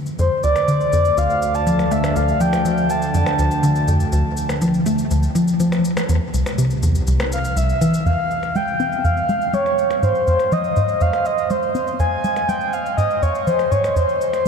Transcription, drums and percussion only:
0.06 cabasa
0.19 cabasa
0.43 cabasa
0.56 percussion blips, cabasa
0.68 cabasa
0.80 cabasa
0.93 cabasa
1.05 cabasa
1.17 cabasa
1.30 cabasa
1.42 cabasa
1.54 cabasa
1.67 cabasa
1.79 percussion blips, cabasa
1.91 cabasa
2.04 percussion blips, cabasa
2.16 cabasa
2.28 cabasa
2.41 cabasa
2.53 percussion blips, cabasa
2.65 cabasa
2.78 cabasa
2.90 cabasa
3.02 cabasa
3.14 cabasa
3.26 percussion blips, cabasa
3.39 cabasa
3.51 cabasa
3.63 cabasa
3.76 cabasa
3.88 cabasa
4.00 cabasa
4.12 cabasa
4.37 cabasa
4.49 percussion blips, cabasa
4.61 cabasa
4.74 cabasa
4.86 cabasa
4.98 cabasa
5.11 cabasa
5.23 cabasa
5.35 cabasa
5.48 cabasa
5.60 cabasa
5.72 percussion blips, cabasa
5.85 cabasa
5.97 percussion blips, cabasa
6.09 cabasa
6.34 cabasa
6.46 percussion blips, cabasa
6.58 cabasa
6.70 cabasa
6.83 cabasa
6.95 cabasa
7.07 cabasa
7.20 percussion blips, cabasa
7.32 cabasa
7.45 cabasa
7.57 cabasa
7.69 cabasa
7.81 cabasa
7.94 cabasa
8.06 cabasa
8.31 cabasa
8.43 percussion blips, cabasa
8.55 cabasa
8.67 cabasa
8.80 cabasa
8.92 cabasa
9.05 cabasa
9.17 cabasa
9.29 cabasa
9.41 cabasa
9.54 cabasa
9.66 percussion blips, cabasa
9.78 cabasa
9.91 percussion blips, cabasa
10.03 cabasa
10.15 cabasa
10.27 cabasa
10.40 percussion blips, cabasa
10.52 cabasa
10.64 cabasa
10.76 cabasa
10.88 cabasa
11.01 cabasa
11.13 percussion blips, cabasa
11.25 cabasa
11.38 cabasa
11.50 cabasa
11.63 cabasa
11.75 cabasa
11.87 cabasa
12.00 cabasa
12.24 cabasa
12.36 percussion blips, cabasa
12.49 cabasa
12.61 cabasa
12.73 cabasa
12.86 cabasa
12.98 cabasa
13.10 cabasa
13.23 cabasa
13.35 cabasa
13.47 cabasa
13.59 percussion blips, cabasa
13.72 cabasa
13.84 percussion blips, cabasa
13.96 cabasa
14.09 cabasa
14.21 cabasa
14.33 percussion blips, cabasa

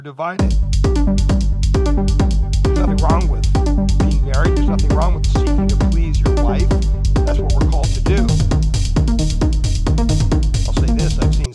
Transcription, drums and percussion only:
0.39 kick, closed hi-hat
0.51 closed hi-hat
0.73 closed hi-hat
0.84 kick, closed hi-hat
0.96 closed hi-hat
1.18 closed hi-hat
1.29 kick, closed hi-hat
1.41 closed hi-hat
1.63 closed hi-hat
1.74 kick, closed hi-hat
1.86 closed hi-hat
2.08 closed hi-hat
2.19 kick, closed hi-hat
2.31 closed hi-hat
2.53 closed hi-hat
2.65 kick, closed hi-hat
2.76 closed hi-hat
2.98 closed hi-hat
3.10 kick, closed hi-hat
3.21 closed hi-hat
3.44 closed hi-hat
3.55 kick, closed hi-hat
3.66 closed hi-hat
3.89 closed hi-hat
4.00 kick, closed hi-hat
4.11 closed hi-hat
4.34 closed hi-hat
4.45 kick, closed hi-hat
4.57 closed hi-hat
4.79 closed hi-hat
4.90 kick, closed hi-hat
5.02 closed hi-hat
5.24 closed hi-hat
5.35 kick, closed hi-hat
5.47 closed hi-hat
5.69 closed hi-hat
5.80 kick, closed hi-hat
5.92 closed hi-hat
6.15 closed hi-hat
6.26 kick, closed hi-hat
6.37 closed hi-hat
6.60 closed hi-hat
6.71 kick, closed hi-hat
6.82 closed hi-hat
7.05 closed hi-hat
7.16 kick, closed hi-hat
7.27 closed hi-hat
7.50 closed hi-hat
7.61 kick, closed hi-hat
7.72 closed hi-hat
7.84 mid tom, open hi-hat
7.95 closed hi-hat
8.06 kick, closed hi-hat
8.17 closed hi-hat
8.29 mid tom, open hi-hat
8.40 closed hi-hat, mid tom
8.51 kick, closed hi-hat
8.63 closed hi-hat
8.74 mid tom, open hi-hat
8.85 closed hi-hat
8.96 kick, closed hi-hat
9.08 closed hi-hat
9.19 open hi-hat
9.30 closed hi-hat
9.41 kick, closed hi-hat
9.53 closed hi-hat
9.64 mid tom, open hi-hat
9.75 closed hi-hat
9.87 kick, closed hi-hat
9.98 closed hi-hat
10.09 mid tom, open hi-hat
10.20 closed hi-hat, mid tom
10.32 kick, closed hi-hat
10.43 closed hi-hat
10.54 mid tom, open hi-hat
10.65 closed hi-hat
10.77 kick, closed hi-hat
10.88 closed hi-hat
10.99 open hi-hat
11.10 closed hi-hat
11.22 kick, closed hi-hat
11.33 closed hi-hat

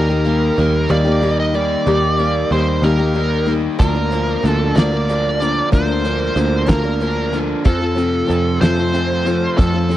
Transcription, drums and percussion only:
3.80 kick, closed hi-hat
4.12 closed hi-hat
4.45 closed hi-hat
4.77 snare, closed hi-hat
5.10 closed hi-hat
5.42 closed hi-hat
5.73 kick, closed hi-hat
6.05 closed hi-hat
6.37 closed hi-hat
6.69 kick, snare, closed hi-hat
7.01 closed hi-hat
7.34 closed hi-hat
7.65 kick, closed hi-hat
7.98 closed hi-hat
8.30 closed hi-hat
8.62 snare, closed hi-hat
8.94 closed hi-hat
9.27 closed hi-hat
9.59 kick, closed hi-hat
9.91 closed hi-hat

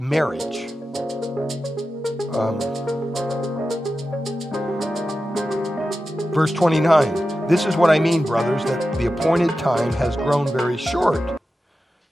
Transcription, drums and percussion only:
0.13 shaker
0.40 shaker
0.55 shaker
0.68 shaker
0.95 shaker
1.10 shaker
1.23 shaker
1.50 shaker
1.65 shaker
1.78 shaker
2.06 shaker
2.20 shaker
2.33 shaker
2.61 shaker
2.75 shaker
2.89 shaker
3.16 shaker
3.30 shaker
3.43 shaker
3.71 shaker
3.85 shaker
3.98 shaker
4.26 shaker
4.41 shaker
4.54 shaker
4.81 shaker
4.96 shaker
5.09 shaker
5.37 shaker
5.51 shaker
5.65 shaker
5.92 shaker
6.07 shaker
6.20 shaker
6.47 shaker
6.61 shaker
6.74 shaker
7.02 shaker
7.16 shaker
7.29 shaker
7.57 shaker
7.71 shaker
7.84 shaker
8.12 shaker
8.26 shaker
8.40 shaker
8.66 shaker
8.81 shaker
8.93 kick, shaker
9.08 high conga
9.21 low conga, shaker
9.36 low conga, shaker
9.49 cross-stick, shaker
9.76 high conga, shaker
9.90 kick, shaker
10.03 kick, shaker
10.32 shaker
10.47 shaker
10.59 cross-stick, shaker
10.86 kick, shaker
11.01 high conga, shaker
11.13 kick, shaker
11.29 high conga

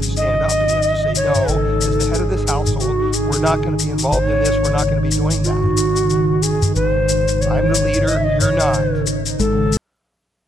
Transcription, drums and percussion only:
0.03 shaker
0.17 shaker
0.35 udu
0.49 shaker
0.69 shaker
0.82 shaker
1.15 shaker
1.35 udu, shaker
1.48 shaker
1.81 shaker
2.00 shaker
2.14 shaker
2.48 shaker
2.67 udu, shaker
2.80 shaker
3.13 shaker
3.32 shaker
3.47 shaker
3.79 shaker
3.99 shaker
4.12 shaker
4.45 shaker
4.65 shaker
4.78 shaker
5.11 shaker
5.31 shaker
5.44 shaker
5.64 udu
5.77 shaker
5.96 shaker
6.10 shaker
6.43 shaker
6.62 udu, shaker
6.76 shaker
7.09 shaker
7.28 shaker
7.42 shaker
7.75 shaker
7.94 udu, shaker
8.08 shaker
8.41 udu, shaker
8.60 shaker
8.74 shaker
9.07 shaker
9.26 shaker
9.40 shaker
9.73 shaker

